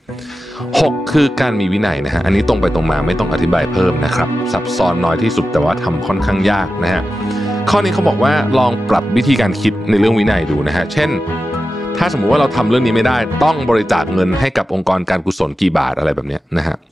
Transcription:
0.09 B2 B3 D4 F#4 B4
0.60 B2 F#4
0.85 B2 F#4 A5
1.11 B2 B3
1.36 B2 F#4
1.87 B2 F#4
2.12 B2 B3 D4 F#4 B4, taiko, sub drop
2.38 F#4
2.64 B4
2.88 F#4 B4 F#5
3.14 B3
3.39 F#4
3.90 B4
4.16 B3
4.41 F#4
4.67 B4
4.92 B4
5.18 B3
5.43 F#4
5.94 B4
6.19 G#2 G#3 B3 D#4 G#4 B4 B5, taiko
6.44 D#4
6.70 G#4
6.96 G#4, taiko
7.21 G#3
7.45 D#4 F#5
7.97 G#4
8.22 G#3
8.48 D#4
8.73 G#4
8.98 G#4
9.23 G#3
9.49 D#4
10.00 G#4 G#5
10.26 E2 E3 G#3 B3 E4 G#4 B4, taiko
10.51 E2 B3
10.76 E2 B3 E4
11.02 E2 B3 E4 B4 B5
11.27 E2 E3 B3
11.52 E2 B3 E6
12.04 E2 B3 E4
12.29 E2 E3 B3
12.55 E2 B3 B4 B5
12.80 E2 B3 E4
13.06 E2 B3 E4
13.31 E2 E3 B3
13.57 E2 B3
14.07 E2 B3 E4
14.32 C#3 C#4 F4 C#5, taiko

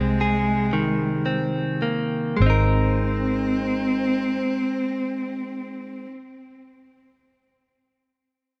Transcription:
Already playing: C2 C3 G#3 C4 G#4
0.21 G#4
0.73 D#3
1.26 C4
1.82 A#3
2.37 G#1 G#3
2.42 C4
2.46 D#4 A#4

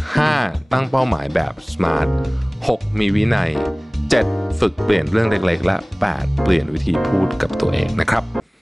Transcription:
0.15 high tom
0.26 floor tom
0.54 kick, hi-hat pedal
0.71 floor tom
0.83 snare
1.00 snare
1.11 kick, hi-hat pedal
1.29 snare
1.39 A#1, kick, ride
1.56 muted upright bass stroke, snare
1.67 D#2, kick, hi-hat pedal, ride
1.85 C4 C#4 F4 G#4 A#4, ride
1.96 C#2, kick, ride
2.13 kick
2.24 C2, kick, hi-hat pedal, ride
2.41 ride
2.52 A#1, kick, ride
2.69 muted upright bass stroke
2.80 G#1, kick, hi-hat pedal, ride
2.97 ride
3.08 F#1, kick, ride
3.37 A#1, kick, hi-hat pedal, ride
3.54 D4 D#4 F4 G4 A#4, muted upright bass stroke
3.65 D#2, kick, ride
3.93 D2, kick, hi-hat pedal, ride
4.10 D4 D#4 F4 G4 A#4, muted upright bass stroke, ride
4.21 G2, kick, ride
4.50 D#2, kick, hi-hat pedal, ride
4.67 muted upright bass stroke, kick, ride
4.78 G#2 B3 D#4 F#4 G#4 A#4, kick, ride
5.06 F#2, kick, hi-hat pedal, ride
5.24 B3 D#4 F4 G#4 C#5, ride
5.35 F2, kick, ride
5.53 snare
5.63 G#2, kick, hi-hat pedal, ride
5.80 muted upright bass stroke, snare, ride
5.91 F#2, kick, ride
6.20 C#2, kick, hi-hat pedal, ride
6.37 A#3 C#4 F4 G#4 C5, ride
6.48 D#2, kick, ride
6.76 C#2, kick, hi-hat pedal, ride
6.85 A#1
6.94 F#1 A#3 C4 D#4 F#4 C5, ride
7.04 C2, kick, ride
7.32 A#1, kick, hi-hat pedal, ride
7.42 F#1
7.49 D#1 A3 C#4 D#4 F4 C5, ride
7.60 F1, kick, ride
7.78 snare
7.88 A1, kick, hi-hat pedal, ride
8.05 muted upright bass stroke, ride
8.16 A#1, kick, ride
8.34 A#3 C#4 F4 G#4 C5

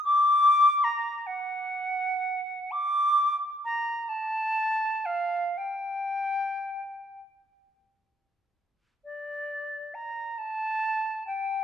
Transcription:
0.05 D6
0.84 A#5
1.26 F#5
2.71 D6
3.65 A#5
4.09 A5
5.06 F5
5.57 G5
9.05 D5
9.94 A#5
10.38 A5
11.27 G5

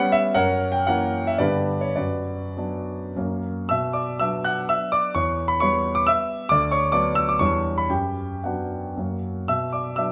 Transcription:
Already playing: G3 B3 C#4 F#5
0.12 E5
0.34 F#2 A#4 C#5 F#5
0.72 G5
0.87 E3 A#3 C#4 A#4 C#5 F#5
1.27 E5
1.38 G2 D3 B3 G4 B4 D5
1.81 C#5
1.96 F#2 F#4 B4 D5
2.57 F#3 B3 D4
3.16 F#2 F#3 A#3 C#4
3.69 B2 E5 E6
3.93 D5 D6
4.20 F#3 B3 D4 E5 E6
4.44 F#5 F#6
4.69 E5 E6
4.92 D5 D6
5.15 E2 C#5 C#6
5.48 B5
5.60 G3 B3 C#5 C#6
5.95 D6
6.07 E5 E6
6.49 D2 D5 D6
6.71 C#5 C#6
6.92 F#3 B3 D4 D5 D6
7.15 E6
7.29 D6
7.39 E2 G3 B3 D4 C#5 C#6
7.78 B5
7.89 F#2 G4 G5
8.44 F#3 B3 D4 F#4 F#5
8.97 F#2 F#3 A#3 C#4
9.48 B2 E5 E6
9.73 D5 D6
9.96 F#3 B3 D4 E5 E6

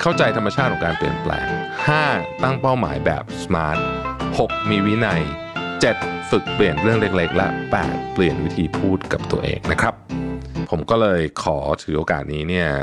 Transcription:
0.11 C2 C3 E3 G3 C4 E4 A4 E5
0.57 C3 E3 G3 C4 E4 G4 A4 G5
0.86 A4 A5
1.02 G1 C3 E3 G3 C4 E4 A4
1.32 G4 G5
1.48 C3 E3 G3 C4 E4 A4
1.77 C5 A5
1.93 F2 F3 C4 D4 A4
2.38 G1 F3 C4 D4 A4
2.83 A1 F3 C4 D4 A4
3.29 B1 F3 C4 D4 A4
3.73 C2 C3 E3 G3 C4 E4 A4 E5
4.04 C4 C5
4.19 C3 E3 G3 C4 E4 G4 A4 D5, cajon slap
4.50 E4 E5
4.64 G1 C3 E3 G3 C4 E4 A4
5.10 C3 E3 G3 C4 E4 A4, cajon slap
5.55 F2 F3 C4 D4 A4 F5
5.85 A4 G5
6.01 F3 C4 D4 A4, cajon slap
6.46 C2 F3 C4 D4 A4 F5
6.76 C5 A5
6.91 F3 C4 D4 A4 F5, cajon slap
7.23 G4 G5
7.37 C2 C3 E3 G3 C4 E4 A4
7.82 C3 E3 G3 C4 E4 A4, cajon slap
8.28 G1 C3 E3 G3 C4 E4 A4
8.73 C3 E3 G3 C4 E4 A4, cajon slap
9.04 cajon slap
9.18 G1 D3 F3 A#3 D4 G4
9.63 D3 F3 A#3 D4 G4, cajon slap
10.09 C2 C3 E3 G3 C4 E4 A4
10.55 C3 E3 G3 C4 E4 A4

